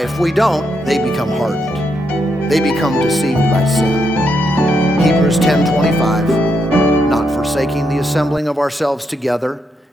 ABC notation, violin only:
X:1
M:4/4
L:1/16
Q:1/4=144
K:D
V:1 name="Violin"
d2 c2 d e3 f2 d2 e2 f2 | d e3 f3 g g2 b2 a g3 | f2 e2 f g3 a b3 a g3 | f e3 f e f2 e g3 e4 |
d2 z12 z2 |]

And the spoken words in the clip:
If we don't, they become hardened. They become deceived by sin. Hebrews 10:25, not forsaking the assembling of ourselves together,